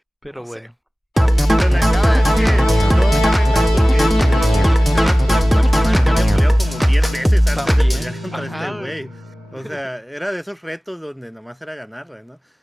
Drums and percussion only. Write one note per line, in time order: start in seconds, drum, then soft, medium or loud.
1.16 kick loud
1.16 closed hi-hat medium
1.16 ride medium
1.16 tambourine soft
1.28 cross-stick medium
1.28 closed hi-hat medium
1.28 tambourine soft
1.38 open hi-hat loud
1.38 ride medium
1.38 tambourine medium
1.50 closed hi-hat medium
1.50 tambourine soft
1.60 kick loud
1.60 clap loud
1.60 closed hi-hat medium
1.60 ride medium
1.60 tambourine soft
1.71 closed hi-hat medium
1.71 tambourine soft
1.82 open hi-hat loud
1.82 ride medium
1.82 tambourine medium
1.93 closed hi-hat medium
1.93 tambourine soft
2.03 kick loud
2.03 closed hi-hat medium
2.03 ride medium
2.03 tambourine soft
2.15 closed hi-hat medium
2.15 tambourine soft
2.25 open hi-hat loud
2.25 ride medium
2.25 tambourine medium
2.37 closed hi-hat medium
2.37 tambourine soft
2.47 kick loud
2.47 clap loud
2.47 closed hi-hat medium
2.47 ride medium
2.47 tambourine soft
2.58 cross-stick medium
2.58 closed hi-hat medium
2.58 tambourine soft
2.69 open hi-hat loud
2.69 ride medium
2.69 tambourine medium
2.80 closed hi-hat medium
2.80 tambourine soft
2.90 kick loud
2.90 closed hi-hat medium
2.90 ride medium
2.90 tambourine soft
3.02 cross-stick medium
3.02 closed hi-hat medium
3.02 tambourine soft
3.12 open hi-hat loud
3.12 ride medium
3.12 tambourine medium
3.24 closed hi-hat medium
3.24 tambourine soft
3.34 kick loud
3.34 clap loud
3.34 closed hi-hat medium
3.34 ride medium
3.34 tambourine soft
3.45 closed hi-hat medium
3.45 tambourine soft
3.56 open hi-hat loud
3.56 ride medium
3.56 tambourine medium
3.67 closed hi-hat medium
3.67 tambourine soft
3.77 kick loud
3.77 closed hi-hat medium
3.77 ride medium
3.77 tambourine soft
3.89 closed hi-hat medium
3.89 tambourine soft
3.99 open hi-hat loud
3.99 ride medium
3.99 tambourine medium
4.11 closed hi-hat medium
4.11 tambourine soft
4.21 kick loud
4.21 clap loud
4.21 closed hi-hat medium
4.21 ride medium
4.21 tambourine soft
4.32 cross-stick medium
4.32 closed hi-hat medium
4.32 tambourine soft
4.43 open hi-hat loud
4.43 ride medium
4.43 tambourine medium
4.54 closed hi-hat medium
4.54 tambourine soft
4.64 kick loud
4.64 closed hi-hat medium
4.64 ride medium
4.64 tambourine soft
4.76 cross-stick medium
4.76 closed hi-hat medium
4.76 tambourine soft
4.86 open hi-hat loud
4.86 ride medium
4.86 tambourine medium
4.97 closed hi-hat medium
4.97 tambourine soft
5.08 kick loud
5.08 clap loud
5.08 closed hi-hat medium
5.08 ride medium
5.08 tambourine soft
5.19 closed hi-hat medium
5.19 tambourine soft
5.29 open hi-hat loud
5.29 ride medium
5.29 tambourine medium
5.41 closed hi-hat medium
5.41 tambourine soft
5.51 kick loud
5.51 closed hi-hat medium
5.51 ride medium
5.51 tambourine soft
5.63 closed hi-hat medium
5.63 tambourine soft
5.73 open hi-hat loud
5.73 ride medium
5.73 tambourine medium
5.84 closed hi-hat medium
5.84 tambourine soft
5.95 kick loud
5.95 clap loud
5.95 closed hi-hat medium
5.95 ride medium
5.95 tambourine soft
6.06 cross-stick medium
6.06 closed hi-hat medium
6.06 tambourine soft
6.17 open hi-hat loud
6.17 ride medium
6.17 tambourine medium
6.28 closed hi-hat medium
6.28 tambourine soft
6.38 kick loud
6.38 closed hi-hat medium
6.38 ride medium
6.38 tambourine soft
6.50 cross-stick medium
6.50 closed hi-hat medium
6.50 tambourine soft
6.60 open hi-hat loud
6.60 ride medium
6.60 tambourine medium
6.71 closed hi-hat medium
6.71 tambourine soft
6.82 kick loud
6.82 clap loud
6.82 closed hi-hat medium
6.82 ride medium
6.82 tambourine soft
6.93 closed hi-hat medium
6.93 tambourine soft
7.04 cross-stick medium
7.04 clap medium
7.04 open hi-hat loud
7.04 ride medium
7.04 tambourine medium
7.15 closed hi-hat medium
7.15 tambourine soft
7.25 kick loud
7.25 closed hi-hat medium
7.25 ride medium
7.25 tambourine soft
7.37 closed hi-hat medium
7.37 tambourine soft
7.47 open hi-hat loud
7.47 ride medium
7.47 tambourine medium
7.58 closed hi-hat medium
7.58 tambourine soft
7.69 kick loud
7.69 clap loud
7.69 closed hi-hat medium
7.69 ride medium
7.69 tambourine soft
7.80 cross-stick medium
7.80 closed hi-hat medium
7.80 tambourine soft
7.90 open hi-hat loud
7.90 ride medium
7.90 tambourine medium
8.02 closed hi-hat medium
8.02 tambourine soft